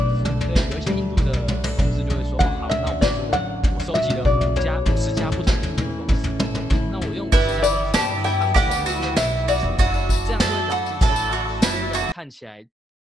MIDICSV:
0, 0, Header, 1, 7, 480
1, 0, Start_track
1, 0, Key_signature, 2, "major"
1, 0, Tempo, 615385
1, 1877, Time_signature, 4, 2, 24, 8
1, 9454, End_track
2, 0, Start_track
2, 0, Title_t, "Five-string banjo"
2, 0, Program_c, 0, 105
2, 0, Note_on_c, 0, 74, 62
2, 1606, Note_off_c, 0, 74, 0
2, 1864, Note_on_c, 0, 78, 80
2, 2099, Note_off_c, 0, 78, 0
2, 2102, Note_on_c, 0, 76, 84
2, 2350, Note_on_c, 0, 74, 72
2, 2358, Note_off_c, 0, 76, 0
2, 2577, Note_off_c, 0, 74, 0
2, 2595, Note_on_c, 0, 78, 86
2, 3046, Note_off_c, 0, 78, 0
2, 3073, Note_on_c, 0, 76, 70
2, 3315, Note_off_c, 0, 76, 0
2, 3319, Note_on_c, 0, 74, 70
2, 3562, Note_on_c, 0, 73, 60
2, 3566, Note_off_c, 0, 74, 0
2, 5449, Note_off_c, 0, 73, 0
2, 5719, Note_on_c, 0, 71, 77
2, 5948, Note_on_c, 0, 74, 84
2, 5966, Note_off_c, 0, 71, 0
2, 6192, Note_off_c, 0, 74, 0
2, 6195, Note_on_c, 0, 81, 96
2, 6419, Note_off_c, 0, 81, 0
2, 6432, Note_on_c, 0, 79, 84
2, 6674, Note_off_c, 0, 79, 0
2, 6677, Note_on_c, 0, 78, 97
2, 7125, Note_off_c, 0, 78, 0
2, 7155, Note_on_c, 0, 76, 92
2, 7399, Note_on_c, 0, 74, 77
2, 7402, Note_off_c, 0, 76, 0
2, 9279, Note_off_c, 0, 74, 0
2, 9454, End_track
3, 0, Start_track
3, 0, Title_t, "Mandolin"
3, 0, Program_c, 1, 25
3, 5711, Note_on_c, 1, 64, 78
3, 6185, Note_off_c, 1, 64, 0
3, 6194, Note_on_c, 1, 67, 76
3, 6427, Note_off_c, 1, 67, 0
3, 6430, Note_on_c, 1, 64, 73
3, 6661, Note_off_c, 1, 64, 0
3, 6664, Note_on_c, 1, 67, 77
3, 6905, Note_off_c, 1, 67, 0
3, 6911, Note_on_c, 1, 66, 65
3, 7146, Note_off_c, 1, 66, 0
3, 7149, Note_on_c, 1, 64, 78
3, 7387, Note_off_c, 1, 64, 0
3, 7396, Note_on_c, 1, 66, 68
3, 7630, Note_off_c, 1, 66, 0
3, 7638, Note_on_c, 1, 66, 84
3, 8105, Note_off_c, 1, 66, 0
3, 8114, Note_on_c, 1, 69, 77
3, 8347, Note_off_c, 1, 69, 0
3, 8359, Note_on_c, 1, 66, 72
3, 8589, Note_off_c, 1, 66, 0
3, 8598, Note_on_c, 1, 69, 77
3, 8829, Note_off_c, 1, 69, 0
3, 8835, Note_on_c, 1, 66, 71
3, 9067, Note_off_c, 1, 66, 0
3, 9072, Note_on_c, 1, 64, 78
3, 9305, Note_off_c, 1, 64, 0
3, 9319, Note_on_c, 1, 66, 73
3, 9454, Note_off_c, 1, 66, 0
3, 9454, End_track
4, 0, Start_track
4, 0, Title_t, "Steel-string acoustic guitar"
4, 0, Program_c, 2, 25
4, 0, Note_on_c, 2, 47, 57
4, 0, Note_on_c, 2, 52, 56
4, 0, Note_on_c, 2, 57, 49
4, 0, Note_on_c, 2, 62, 48
4, 0, Note_on_c, 2, 69, 56
4, 190, Note_off_c, 2, 69, 0
4, 193, Note_on_c, 2, 69, 53
4, 438, Note_off_c, 2, 57, 0
4, 441, Note_on_c, 2, 57, 54
4, 674, Note_off_c, 2, 52, 0
4, 683, Note_on_c, 2, 55, 50
4, 685, Note_off_c, 2, 62, 0
4, 688, Note_on_c, 2, 62, 49
4, 927, Note_off_c, 2, 57, 0
4, 930, Note_on_c, 2, 57, 51
4, 1159, Note_off_c, 2, 69, 0
4, 1162, Note_on_c, 2, 66, 50
4, 1280, Note_off_c, 2, 66, 0
4, 1280, Note_on_c, 2, 69, 46
4, 1391, Note_off_c, 2, 47, 0
4, 1398, Note_off_c, 2, 62, 0
4, 1400, Note_on_c, 2, 47, 46
4, 1408, Note_on_c, 2, 62, 46
4, 1637, Note_off_c, 2, 69, 0
4, 1646, Note_on_c, 2, 69, 56
4, 1852, Note_off_c, 2, 55, 0
4, 1854, Note_off_c, 2, 62, 0
4, 1876, Note_off_c, 2, 47, 0
4, 1879, Note_on_c, 2, 50, 66
4, 1880, Note_off_c, 2, 57, 0
4, 1883, Note_on_c, 2, 61, 47
4, 1888, Note_on_c, 2, 62, 50
4, 1893, Note_off_c, 2, 69, 0
4, 1896, Note_on_c, 2, 66, 58
4, 2108, Note_off_c, 2, 66, 0
4, 2117, Note_on_c, 2, 66, 55
4, 2601, Note_on_c, 2, 54, 52
4, 2604, Note_off_c, 2, 62, 0
4, 3066, Note_off_c, 2, 66, 0
4, 3076, Note_on_c, 2, 66, 54
4, 3309, Note_off_c, 2, 50, 0
4, 3312, Note_on_c, 2, 49, 47
4, 3554, Note_off_c, 2, 49, 0
4, 3558, Note_on_c, 2, 47, 51
4, 3581, Note_off_c, 2, 61, 0
4, 3772, Note_off_c, 2, 54, 0
4, 3788, Note_on_c, 2, 45, 59
4, 3795, Note_on_c, 2, 61, 53
4, 3798, Note_off_c, 2, 66, 0
4, 3799, Note_off_c, 2, 47, 0
4, 3801, Note_on_c, 2, 64, 53
4, 3808, Note_on_c, 2, 69, 55
4, 4036, Note_off_c, 2, 69, 0
4, 4045, Note_on_c, 2, 69, 52
4, 4276, Note_off_c, 2, 61, 0
4, 4285, Note_on_c, 2, 61, 51
4, 4517, Note_off_c, 2, 64, 0
4, 4517, Note_on_c, 2, 52, 47
4, 4526, Note_on_c, 2, 64, 47
4, 4760, Note_off_c, 2, 61, 0
4, 4770, Note_on_c, 2, 61, 50
4, 5003, Note_off_c, 2, 69, 0
4, 5011, Note_on_c, 2, 69, 49
4, 5234, Note_off_c, 2, 45, 0
4, 5243, Note_off_c, 2, 64, 0
4, 5243, Note_on_c, 2, 45, 49
4, 5253, Note_on_c, 2, 64, 48
4, 5481, Note_off_c, 2, 69, 0
4, 5490, Note_on_c, 2, 69, 56
4, 5692, Note_off_c, 2, 45, 0
4, 5695, Note_off_c, 2, 61, 0
4, 5696, Note_off_c, 2, 69, 0
4, 5697, Note_off_c, 2, 64, 0
4, 7632, Note_off_c, 2, 52, 0
4, 9454, End_track
5, 0, Start_track
5, 0, Title_t, "Twelve-string acoustic guitar"
5, 0, Program_c, 3, 25
5, 5711, Note_on_c, 3, 43, 63
5, 5715, Note_on_c, 3, 50, 71
5, 5719, Note_on_c, 3, 55, 72
5, 5720, Note_on_c, 3, 52, 71
5, 5722, Note_on_c, 3, 59, 64
5, 5722, Note_on_c, 3, 64, 75
5, 5945, Note_off_c, 3, 64, 0
5, 5952, Note_off_c, 3, 59, 0
5, 5955, Note_off_c, 3, 43, 0
5, 5955, Note_on_c, 3, 64, 51
5, 5957, Note_off_c, 3, 50, 0
5, 5959, Note_off_c, 3, 52, 0
5, 5959, Note_off_c, 3, 55, 0
5, 5962, Note_on_c, 3, 59, 48
5, 5968, Note_on_c, 3, 55, 46
5, 5971, Note_on_c, 3, 52, 41
5, 6186, Note_off_c, 3, 52, 0
5, 6190, Note_off_c, 3, 55, 0
5, 6196, Note_off_c, 3, 59, 0
5, 6196, Note_off_c, 3, 64, 0
5, 6196, Note_on_c, 3, 52, 59
5, 6199, Note_on_c, 3, 55, 63
5, 6206, Note_on_c, 3, 59, 63
5, 6209, Note_on_c, 3, 64, 64
5, 6430, Note_off_c, 3, 64, 0
5, 6436, Note_off_c, 3, 52, 0
5, 6437, Note_off_c, 3, 59, 0
5, 6438, Note_off_c, 3, 55, 0
5, 6439, Note_on_c, 3, 64, 60
5, 6447, Note_on_c, 3, 59, 51
5, 6450, Note_on_c, 3, 55, 46
5, 6456, Note_on_c, 3, 52, 44
5, 6673, Note_off_c, 3, 52, 0
5, 6674, Note_off_c, 3, 55, 0
5, 6675, Note_off_c, 3, 59, 0
5, 6678, Note_off_c, 3, 64, 0
5, 6680, Note_on_c, 3, 43, 71
5, 6680, Note_on_c, 3, 50, 77
5, 6682, Note_on_c, 3, 52, 76
5, 6684, Note_on_c, 3, 55, 81
5, 6685, Note_on_c, 3, 59, 76
5, 6687, Note_on_c, 3, 64, 86
5, 6907, Note_off_c, 3, 64, 0
5, 6911, Note_off_c, 3, 59, 0
5, 6916, Note_off_c, 3, 55, 0
5, 6916, Note_on_c, 3, 64, 50
5, 6918, Note_off_c, 3, 43, 0
5, 6918, Note_off_c, 3, 50, 0
5, 6919, Note_off_c, 3, 52, 0
5, 6921, Note_on_c, 3, 59, 49
5, 6925, Note_on_c, 3, 55, 49
5, 6929, Note_on_c, 3, 52, 44
5, 7144, Note_off_c, 3, 52, 0
5, 7150, Note_off_c, 3, 55, 0
5, 7154, Note_on_c, 3, 52, 57
5, 7156, Note_off_c, 3, 59, 0
5, 7156, Note_off_c, 3, 64, 0
5, 7159, Note_on_c, 3, 55, 59
5, 7166, Note_on_c, 3, 59, 61
5, 7169, Note_on_c, 3, 64, 54
5, 7382, Note_off_c, 3, 64, 0
5, 7387, Note_off_c, 3, 59, 0
5, 7392, Note_off_c, 3, 55, 0
5, 7392, Note_on_c, 3, 64, 49
5, 7394, Note_off_c, 3, 52, 0
5, 7396, Note_on_c, 3, 59, 51
5, 7402, Note_on_c, 3, 55, 41
5, 7406, Note_on_c, 3, 52, 42
5, 7628, Note_off_c, 3, 52, 0
5, 7631, Note_on_c, 3, 54, 69
5, 7632, Note_off_c, 3, 55, 0
5, 7633, Note_off_c, 3, 64, 0
5, 7634, Note_off_c, 3, 59, 0
5, 7635, Note_on_c, 3, 57, 75
5, 7637, Note_on_c, 3, 62, 81
5, 7642, Note_on_c, 3, 64, 78
5, 7861, Note_off_c, 3, 64, 0
5, 7870, Note_on_c, 3, 64, 48
5, 7871, Note_off_c, 3, 62, 0
5, 7872, Note_off_c, 3, 54, 0
5, 7874, Note_off_c, 3, 57, 0
5, 7880, Note_on_c, 3, 62, 49
5, 7885, Note_on_c, 3, 57, 39
5, 8108, Note_off_c, 3, 57, 0
5, 8110, Note_off_c, 3, 62, 0
5, 8111, Note_off_c, 3, 64, 0
5, 8112, Note_on_c, 3, 54, 64
5, 8117, Note_on_c, 3, 57, 65
5, 8119, Note_on_c, 3, 62, 72
5, 8126, Note_on_c, 3, 64, 69
5, 8335, Note_off_c, 3, 64, 0
5, 8344, Note_on_c, 3, 64, 58
5, 8346, Note_off_c, 3, 62, 0
5, 8351, Note_off_c, 3, 54, 0
5, 8351, Note_off_c, 3, 57, 0
5, 8355, Note_on_c, 3, 62, 55
5, 8360, Note_on_c, 3, 57, 52
5, 8586, Note_off_c, 3, 57, 0
5, 8587, Note_off_c, 3, 64, 0
5, 8590, Note_off_c, 3, 62, 0
5, 8590, Note_on_c, 3, 54, 85
5, 8595, Note_on_c, 3, 57, 83
5, 8599, Note_on_c, 3, 62, 84
5, 8601, Note_on_c, 3, 64, 86
5, 8820, Note_off_c, 3, 64, 0
5, 8829, Note_off_c, 3, 54, 0
5, 8829, Note_off_c, 3, 62, 0
5, 8829, Note_on_c, 3, 64, 59
5, 8832, Note_off_c, 3, 57, 0
5, 8839, Note_on_c, 3, 62, 56
5, 8845, Note_on_c, 3, 57, 50
5, 9065, Note_off_c, 3, 57, 0
5, 9068, Note_off_c, 3, 64, 0
5, 9068, Note_on_c, 3, 54, 61
5, 9073, Note_off_c, 3, 62, 0
5, 9074, Note_on_c, 3, 57, 60
5, 9084, Note_on_c, 3, 62, 65
5, 9087, Note_on_c, 3, 64, 70
5, 9298, Note_off_c, 3, 64, 0
5, 9307, Note_off_c, 3, 54, 0
5, 9307, Note_on_c, 3, 64, 59
5, 9309, Note_off_c, 3, 62, 0
5, 9310, Note_off_c, 3, 57, 0
5, 9319, Note_on_c, 3, 62, 51
5, 9324, Note_on_c, 3, 57, 49
5, 9454, Note_off_c, 3, 57, 0
5, 9454, Note_off_c, 3, 62, 0
5, 9454, Note_off_c, 3, 64, 0
5, 9454, End_track
6, 0, Start_track
6, 0, Title_t, "Upright bass"
6, 0, Program_c, 4, 32
6, 0, Note_on_c, 4, 35, 83
6, 406, Note_off_c, 4, 35, 0
6, 431, Note_on_c, 4, 38, 69
6, 888, Note_off_c, 4, 38, 0
6, 913, Note_on_c, 4, 35, 75
6, 1369, Note_off_c, 4, 35, 0
6, 1393, Note_on_c, 4, 35, 77
6, 1850, Note_off_c, 4, 35, 0
6, 1872, Note_on_c, 4, 38, 89
6, 2330, Note_off_c, 4, 38, 0
6, 2355, Note_on_c, 4, 33, 77
6, 2812, Note_off_c, 4, 33, 0
6, 2839, Note_on_c, 4, 38, 76
6, 3294, Note_off_c, 4, 38, 0
6, 3314, Note_on_c, 4, 35, 82
6, 3772, Note_off_c, 4, 35, 0
6, 3793, Note_on_c, 4, 33, 81
6, 4251, Note_off_c, 4, 33, 0
6, 4270, Note_on_c, 4, 40, 68
6, 4729, Note_off_c, 4, 40, 0
6, 4749, Note_on_c, 4, 33, 76
6, 5209, Note_off_c, 4, 33, 0
6, 5230, Note_on_c, 4, 33, 69
6, 5450, Note_off_c, 4, 33, 0
6, 5472, Note_on_c, 4, 31, 63
6, 5691, Note_off_c, 4, 31, 0
6, 5713, Note_on_c, 4, 31, 91
6, 6170, Note_off_c, 4, 31, 0
6, 6197, Note_on_c, 4, 43, 81
6, 6651, Note_off_c, 4, 43, 0
6, 6674, Note_on_c, 4, 38, 87
6, 7129, Note_off_c, 4, 38, 0
6, 7155, Note_on_c, 4, 35, 81
6, 7495, Note_off_c, 4, 35, 0
6, 7509, Note_on_c, 4, 29, 89
6, 7625, Note_off_c, 4, 29, 0
6, 7633, Note_on_c, 4, 30, 93
6, 8086, Note_off_c, 4, 30, 0
6, 8108, Note_on_c, 4, 42, 83
6, 8563, Note_off_c, 4, 42, 0
6, 8591, Note_on_c, 4, 33, 94
6, 9043, Note_off_c, 4, 33, 0
6, 9062, Note_on_c, 4, 30, 91
6, 9405, Note_off_c, 4, 30, 0
6, 9429, Note_on_c, 4, 30, 86
6, 9454, Note_off_c, 4, 30, 0
6, 9454, End_track
7, 0, Start_track
7, 0, Title_t, "Drums"
7, 196, Note_on_c, 9, 47, 60
7, 274, Note_off_c, 9, 47, 0
7, 317, Note_on_c, 9, 43, 65
7, 395, Note_off_c, 9, 43, 0
7, 432, Note_on_c, 9, 36, 89
7, 435, Note_on_c, 9, 38, 65
7, 510, Note_off_c, 9, 36, 0
7, 513, Note_off_c, 9, 38, 0
7, 553, Note_on_c, 9, 43, 61
7, 631, Note_off_c, 9, 43, 0
7, 674, Note_on_c, 9, 43, 67
7, 674, Note_on_c, 9, 47, 59
7, 752, Note_off_c, 9, 43, 0
7, 752, Note_off_c, 9, 47, 0
7, 915, Note_on_c, 9, 36, 94
7, 916, Note_on_c, 9, 43, 72
7, 993, Note_off_c, 9, 36, 0
7, 994, Note_off_c, 9, 43, 0
7, 1039, Note_on_c, 9, 43, 68
7, 1117, Note_off_c, 9, 43, 0
7, 1156, Note_on_c, 9, 47, 67
7, 1234, Note_off_c, 9, 47, 0
7, 1277, Note_on_c, 9, 47, 61
7, 1355, Note_off_c, 9, 47, 0
7, 1394, Note_on_c, 9, 43, 62
7, 1395, Note_on_c, 9, 36, 86
7, 1472, Note_off_c, 9, 43, 0
7, 1473, Note_off_c, 9, 36, 0
7, 1637, Note_on_c, 9, 43, 67
7, 1715, Note_off_c, 9, 43, 0
7, 1874, Note_on_c, 9, 43, 76
7, 1875, Note_on_c, 9, 36, 93
7, 1952, Note_off_c, 9, 43, 0
7, 1953, Note_off_c, 9, 36, 0
7, 2114, Note_on_c, 9, 47, 68
7, 2192, Note_off_c, 9, 47, 0
7, 2235, Note_on_c, 9, 43, 66
7, 2313, Note_off_c, 9, 43, 0
7, 2355, Note_on_c, 9, 36, 83
7, 2356, Note_on_c, 9, 38, 66
7, 2433, Note_off_c, 9, 36, 0
7, 2434, Note_off_c, 9, 38, 0
7, 2597, Note_on_c, 9, 43, 66
7, 2675, Note_off_c, 9, 43, 0
7, 2836, Note_on_c, 9, 36, 93
7, 2838, Note_on_c, 9, 43, 77
7, 2914, Note_off_c, 9, 36, 0
7, 2916, Note_off_c, 9, 43, 0
7, 2960, Note_on_c, 9, 43, 67
7, 3038, Note_off_c, 9, 43, 0
7, 3079, Note_on_c, 9, 47, 64
7, 3157, Note_off_c, 9, 47, 0
7, 3196, Note_on_c, 9, 47, 61
7, 3274, Note_off_c, 9, 47, 0
7, 3315, Note_on_c, 9, 36, 92
7, 3393, Note_off_c, 9, 36, 0
7, 3439, Note_on_c, 9, 43, 60
7, 3517, Note_off_c, 9, 43, 0
7, 3556, Note_on_c, 9, 43, 64
7, 3634, Note_off_c, 9, 43, 0
7, 3788, Note_on_c, 9, 43, 71
7, 3792, Note_on_c, 9, 36, 87
7, 3866, Note_off_c, 9, 43, 0
7, 3870, Note_off_c, 9, 36, 0
7, 4032, Note_on_c, 9, 47, 63
7, 4110, Note_off_c, 9, 47, 0
7, 4147, Note_on_c, 9, 43, 69
7, 4225, Note_off_c, 9, 43, 0
7, 4265, Note_on_c, 9, 38, 67
7, 4271, Note_on_c, 9, 36, 94
7, 4343, Note_off_c, 9, 38, 0
7, 4349, Note_off_c, 9, 36, 0
7, 4391, Note_on_c, 9, 43, 65
7, 4469, Note_off_c, 9, 43, 0
7, 4505, Note_on_c, 9, 43, 69
7, 4505, Note_on_c, 9, 47, 57
7, 4583, Note_off_c, 9, 43, 0
7, 4583, Note_off_c, 9, 47, 0
7, 4746, Note_on_c, 9, 43, 72
7, 4750, Note_on_c, 9, 36, 93
7, 4824, Note_off_c, 9, 43, 0
7, 4828, Note_off_c, 9, 36, 0
7, 4865, Note_on_c, 9, 43, 68
7, 4943, Note_off_c, 9, 43, 0
7, 4988, Note_on_c, 9, 47, 72
7, 5066, Note_off_c, 9, 47, 0
7, 5106, Note_on_c, 9, 47, 60
7, 5184, Note_off_c, 9, 47, 0
7, 5226, Note_on_c, 9, 43, 62
7, 5231, Note_on_c, 9, 36, 96
7, 5304, Note_off_c, 9, 43, 0
7, 5309, Note_off_c, 9, 36, 0
7, 5471, Note_on_c, 9, 43, 66
7, 5549, Note_off_c, 9, 43, 0
7, 5712, Note_on_c, 9, 42, 62
7, 5712, Note_on_c, 9, 54, 25
7, 5714, Note_on_c, 9, 36, 106
7, 5790, Note_off_c, 9, 42, 0
7, 5790, Note_off_c, 9, 54, 0
7, 5792, Note_off_c, 9, 36, 0
7, 5839, Note_on_c, 9, 54, 27
7, 5917, Note_off_c, 9, 54, 0
7, 5956, Note_on_c, 9, 54, 75
7, 6034, Note_off_c, 9, 54, 0
7, 6191, Note_on_c, 9, 54, 88
7, 6192, Note_on_c, 9, 38, 103
7, 6192, Note_on_c, 9, 42, 57
7, 6269, Note_off_c, 9, 54, 0
7, 6270, Note_off_c, 9, 38, 0
7, 6270, Note_off_c, 9, 42, 0
7, 6440, Note_on_c, 9, 54, 26
7, 6518, Note_off_c, 9, 54, 0
7, 6565, Note_on_c, 9, 54, 25
7, 6643, Note_off_c, 9, 54, 0
7, 6674, Note_on_c, 9, 42, 63
7, 6675, Note_on_c, 9, 36, 109
7, 6678, Note_on_c, 9, 54, 26
7, 6752, Note_off_c, 9, 42, 0
7, 6753, Note_off_c, 9, 36, 0
7, 6756, Note_off_c, 9, 54, 0
7, 6795, Note_on_c, 9, 54, 72
7, 6873, Note_off_c, 9, 54, 0
7, 6910, Note_on_c, 9, 54, 63
7, 6988, Note_off_c, 9, 54, 0
7, 7033, Note_on_c, 9, 38, 29
7, 7111, Note_off_c, 9, 38, 0
7, 7150, Note_on_c, 9, 38, 104
7, 7150, Note_on_c, 9, 42, 62
7, 7152, Note_on_c, 9, 54, 88
7, 7228, Note_off_c, 9, 38, 0
7, 7228, Note_off_c, 9, 42, 0
7, 7230, Note_off_c, 9, 54, 0
7, 7399, Note_on_c, 9, 54, 67
7, 7477, Note_off_c, 9, 54, 0
7, 7631, Note_on_c, 9, 42, 63
7, 7634, Note_on_c, 9, 36, 107
7, 7637, Note_on_c, 9, 54, 22
7, 7709, Note_off_c, 9, 42, 0
7, 7712, Note_off_c, 9, 36, 0
7, 7715, Note_off_c, 9, 54, 0
7, 7754, Note_on_c, 9, 54, 24
7, 7832, Note_off_c, 9, 54, 0
7, 7873, Note_on_c, 9, 36, 69
7, 7878, Note_on_c, 9, 54, 71
7, 7951, Note_off_c, 9, 36, 0
7, 7956, Note_off_c, 9, 54, 0
7, 7994, Note_on_c, 9, 54, 25
7, 8072, Note_off_c, 9, 54, 0
7, 8111, Note_on_c, 9, 38, 107
7, 8111, Note_on_c, 9, 42, 62
7, 8114, Note_on_c, 9, 54, 73
7, 8189, Note_off_c, 9, 38, 0
7, 8189, Note_off_c, 9, 42, 0
7, 8192, Note_off_c, 9, 54, 0
7, 8350, Note_on_c, 9, 54, 22
7, 8428, Note_off_c, 9, 54, 0
7, 8472, Note_on_c, 9, 54, 25
7, 8550, Note_off_c, 9, 54, 0
7, 8586, Note_on_c, 9, 54, 26
7, 8588, Note_on_c, 9, 42, 61
7, 8589, Note_on_c, 9, 36, 112
7, 8664, Note_off_c, 9, 54, 0
7, 8666, Note_off_c, 9, 42, 0
7, 8667, Note_off_c, 9, 36, 0
7, 8705, Note_on_c, 9, 54, 63
7, 8783, Note_off_c, 9, 54, 0
7, 9064, Note_on_c, 9, 54, 83
7, 9067, Note_on_c, 9, 38, 106
7, 9067, Note_on_c, 9, 42, 57
7, 9142, Note_off_c, 9, 54, 0
7, 9145, Note_off_c, 9, 38, 0
7, 9145, Note_off_c, 9, 42, 0
7, 9307, Note_on_c, 9, 54, 60
7, 9385, Note_off_c, 9, 54, 0
7, 9428, Note_on_c, 9, 54, 21
7, 9454, Note_off_c, 9, 54, 0
7, 9454, End_track
0, 0, End_of_file